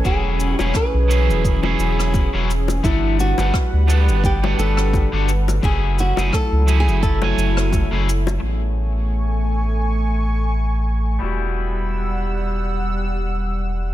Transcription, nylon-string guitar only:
0, 0, Header, 1, 2, 480
1, 0, Start_track
1, 0, Tempo, 697674
1, 36, Time_signature, 4, 2, 24, 8
1, 9589, End_track
2, 0, Start_track
2, 0, Title_t, "Nylon-string guitar"
2, 0, Program_c, 0, 24
2, 41, Note_on_c, 0, 68, 84
2, 406, Note_off_c, 0, 68, 0
2, 406, Note_on_c, 0, 66, 84
2, 522, Note_off_c, 0, 66, 0
2, 524, Note_on_c, 0, 71, 81
2, 1295, Note_off_c, 0, 71, 0
2, 1295, Note_on_c, 0, 69, 81
2, 1693, Note_off_c, 0, 69, 0
2, 1956, Note_on_c, 0, 64, 81
2, 2201, Note_off_c, 0, 64, 0
2, 2204, Note_on_c, 0, 66, 93
2, 2924, Note_off_c, 0, 66, 0
2, 2927, Note_on_c, 0, 67, 97
2, 3145, Note_off_c, 0, 67, 0
2, 3160, Note_on_c, 0, 69, 88
2, 3610, Note_off_c, 0, 69, 0
2, 3887, Note_on_c, 0, 68, 97
2, 4105, Note_off_c, 0, 68, 0
2, 4129, Note_on_c, 0, 66, 92
2, 4361, Note_off_c, 0, 66, 0
2, 4364, Note_on_c, 0, 69, 100
2, 4676, Note_off_c, 0, 69, 0
2, 4678, Note_on_c, 0, 68, 96
2, 4831, Note_off_c, 0, 68, 0
2, 4834, Note_on_c, 0, 69, 96
2, 5527, Note_off_c, 0, 69, 0
2, 9589, End_track
0, 0, End_of_file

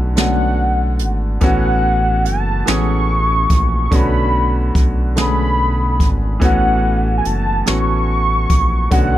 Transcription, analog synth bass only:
0, 0, Header, 1, 2, 480
1, 0, Start_track
1, 0, Key_signature, 3, "major"
1, 0, Tempo, 833333
1, 816, Time_signature, 6, 3, 24, 8
1, 5287, End_track
2, 0, Start_track
2, 0, Title_t, "Analog synth bass"
2, 0, Program_c, 0, 38
2, 0, Note_on_c, 0, 35, 93
2, 581, Note_on_c, 0, 32, 93
2, 590, Note_off_c, 0, 35, 0
2, 795, Note_off_c, 0, 32, 0
2, 818, Note_on_c, 0, 33, 115
2, 1305, Note_on_c, 0, 30, 93
2, 1314, Note_off_c, 0, 33, 0
2, 1518, Note_off_c, 0, 30, 0
2, 1546, Note_on_c, 0, 33, 81
2, 1998, Note_off_c, 0, 33, 0
2, 2021, Note_on_c, 0, 34, 93
2, 2235, Note_off_c, 0, 34, 0
2, 2260, Note_on_c, 0, 35, 108
2, 2715, Note_off_c, 0, 35, 0
2, 2739, Note_on_c, 0, 35, 97
2, 3462, Note_on_c, 0, 32, 101
2, 3470, Note_off_c, 0, 35, 0
2, 3676, Note_off_c, 0, 32, 0
2, 3700, Note_on_c, 0, 33, 113
2, 4155, Note_off_c, 0, 33, 0
2, 4183, Note_on_c, 0, 30, 91
2, 4396, Note_off_c, 0, 30, 0
2, 4427, Note_on_c, 0, 33, 93
2, 4879, Note_off_c, 0, 33, 0
2, 4899, Note_on_c, 0, 34, 99
2, 5114, Note_off_c, 0, 34, 0
2, 5138, Note_on_c, 0, 35, 119
2, 5287, Note_off_c, 0, 35, 0
2, 5287, End_track
0, 0, End_of_file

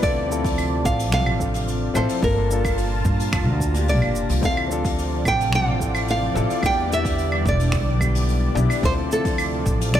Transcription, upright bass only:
0, 0, Header, 1, 2, 480
1, 0, Start_track
1, 0, Key_signature, -1, "minor"
1, 0, Tempo, 550459
1, 23, Time_signature, 4, 2, 24, 8
1, 8715, End_track
2, 0, Start_track
2, 0, Title_t, "Upright bass"
2, 0, Program_c, 0, 32
2, 23, Note_on_c, 0, 38, 100
2, 741, Note_on_c, 0, 33, 93
2, 754, Note_off_c, 0, 38, 0
2, 985, Note_off_c, 0, 33, 0
2, 985, Note_on_c, 0, 36, 102
2, 1109, Note_off_c, 0, 36, 0
2, 1109, Note_on_c, 0, 33, 97
2, 1642, Note_off_c, 0, 33, 0
2, 1700, Note_on_c, 0, 33, 105
2, 1781, Note_off_c, 0, 33, 0
2, 1941, Note_on_c, 0, 31, 99
2, 2661, Note_on_c, 0, 43, 92
2, 2674, Note_off_c, 0, 31, 0
2, 2902, Note_on_c, 0, 29, 97
2, 2915, Note_off_c, 0, 43, 0
2, 3025, Note_off_c, 0, 29, 0
2, 3025, Note_on_c, 0, 38, 95
2, 3506, Note_off_c, 0, 38, 0
2, 3506, Note_on_c, 0, 31, 85
2, 3619, Note_off_c, 0, 31, 0
2, 3619, Note_on_c, 0, 29, 91
2, 3701, Note_off_c, 0, 29, 0
2, 3748, Note_on_c, 0, 36, 90
2, 3825, Note_off_c, 0, 36, 0
2, 3860, Note_on_c, 0, 38, 98
2, 4580, Note_on_c, 0, 33, 90
2, 4593, Note_off_c, 0, 38, 0
2, 4823, Note_off_c, 0, 33, 0
2, 4823, Note_on_c, 0, 36, 99
2, 4946, Note_off_c, 0, 36, 0
2, 4946, Note_on_c, 0, 33, 95
2, 5481, Note_off_c, 0, 33, 0
2, 5541, Note_on_c, 0, 33, 105
2, 5622, Note_off_c, 0, 33, 0
2, 5781, Note_on_c, 0, 40, 98
2, 6501, Note_on_c, 0, 28, 98
2, 6514, Note_off_c, 0, 40, 0
2, 6740, Note_on_c, 0, 38, 93
2, 6753, Note_off_c, 0, 28, 0
2, 6865, Note_off_c, 0, 38, 0
2, 6865, Note_on_c, 0, 35, 97
2, 7400, Note_off_c, 0, 35, 0
2, 7458, Note_on_c, 0, 35, 103
2, 7540, Note_off_c, 0, 35, 0
2, 7704, Note_on_c, 0, 38, 101
2, 8422, Note_on_c, 0, 33, 92
2, 8435, Note_off_c, 0, 38, 0
2, 8663, Note_off_c, 0, 33, 0
2, 8663, Note_on_c, 0, 36, 101
2, 8715, Note_off_c, 0, 36, 0
2, 8715, End_track
0, 0, End_of_file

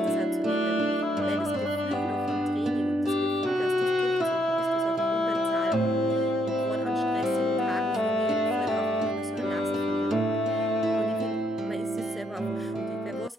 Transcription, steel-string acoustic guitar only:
0, 0, Header, 1, 2, 480
1, 0, Start_track
1, 0, Tempo, 738007
1, 763, Time_signature, 3, 2, 24, 8
1, 1726, Tempo, 769231
1, 3166, Tempo, 750939
1, 4606, Tempo, 722022
1, 7006, Tempo, 765306
1, 8544, End_track
2, 0, Start_track
2, 0, Title_t, "Steel-string acoustic guitar"
2, 0, Program_c, 0, 25
2, 0, Note_on_c, 0, 54, 88
2, 0, Note_on_c, 0, 64, 71
2, 48, Note_on_c, 0, 62, 59
2, 286, Note_on_c, 0, 57, 60
2, 513, Note_off_c, 0, 62, 0
2, 516, Note_on_c, 0, 62, 56
2, 759, Note_on_c, 0, 43, 83
2, 765, Note_off_c, 0, 54, 0
2, 812, Note_off_c, 0, 64, 0
2, 813, Note_off_c, 0, 57, 0
2, 1000, Note_off_c, 0, 62, 0
2, 1002, Note_on_c, 0, 62, 57
2, 1242, Note_on_c, 0, 67, 64
2, 1472, Note_off_c, 0, 62, 0
2, 1480, Note_on_c, 0, 62, 54
2, 1729, Note_on_c, 0, 59, 58
2, 1969, Note_off_c, 0, 62, 0
2, 1976, Note_on_c, 0, 62, 57
2, 2210, Note_off_c, 0, 43, 0
2, 2210, Note_on_c, 0, 48, 71
2, 2262, Note_off_c, 0, 59, 0
2, 2264, Note_off_c, 0, 62, 0
2, 2449, Note_on_c, 0, 60, 55
2, 2689, Note_off_c, 0, 67, 0
2, 2692, Note_on_c, 0, 64, 61
2, 2926, Note_off_c, 0, 60, 0
2, 2929, Note_on_c, 0, 60, 56
2, 3174, Note_on_c, 0, 55, 57
2, 3411, Note_off_c, 0, 60, 0
2, 3413, Note_on_c, 0, 60, 59
2, 3646, Note_off_c, 0, 48, 0
2, 3649, Note_on_c, 0, 45, 77
2, 3893, Note_off_c, 0, 60, 0
2, 3895, Note_on_c, 0, 60, 57
2, 4130, Note_off_c, 0, 64, 0
2, 4133, Note_on_c, 0, 64, 62
2, 4372, Note_off_c, 0, 60, 0
2, 4611, Note_off_c, 0, 55, 0
2, 4614, Note_on_c, 0, 55, 66
2, 5083, Note_off_c, 0, 45, 0
2, 5091, Note_on_c, 0, 43, 92
2, 5132, Note_off_c, 0, 64, 0
2, 5320, Note_on_c, 0, 62, 65
2, 5574, Note_on_c, 0, 67, 74
2, 5794, Note_off_c, 0, 62, 0
2, 5802, Note_on_c, 0, 62, 67
2, 6037, Note_off_c, 0, 55, 0
2, 6040, Note_on_c, 0, 59, 62
2, 6277, Note_off_c, 0, 62, 0
2, 6285, Note_on_c, 0, 62, 64
2, 6526, Note_off_c, 0, 43, 0
2, 6529, Note_on_c, 0, 45, 83
2, 6572, Note_off_c, 0, 59, 0
2, 6574, Note_off_c, 0, 62, 0
2, 6763, Note_on_c, 0, 60, 55
2, 7006, Note_off_c, 0, 67, 0
2, 7008, Note_on_c, 0, 64, 61
2, 7239, Note_off_c, 0, 60, 0
2, 7242, Note_on_c, 0, 60, 57
2, 7480, Note_on_c, 0, 55, 55
2, 7728, Note_off_c, 0, 60, 0
2, 7731, Note_on_c, 0, 60, 51
2, 7968, Note_off_c, 0, 45, 0
2, 7975, Note_on_c, 0, 45, 61
2, 8213, Note_off_c, 0, 55, 0
2, 8216, Note_on_c, 0, 55, 41
2, 8446, Note_off_c, 0, 60, 0
2, 8449, Note_on_c, 0, 60, 42
2, 8544, Note_off_c, 0, 45, 0
2, 8544, Note_off_c, 0, 55, 0
2, 8544, Note_off_c, 0, 60, 0
2, 8544, Note_off_c, 0, 64, 0
2, 8544, End_track
0, 0, End_of_file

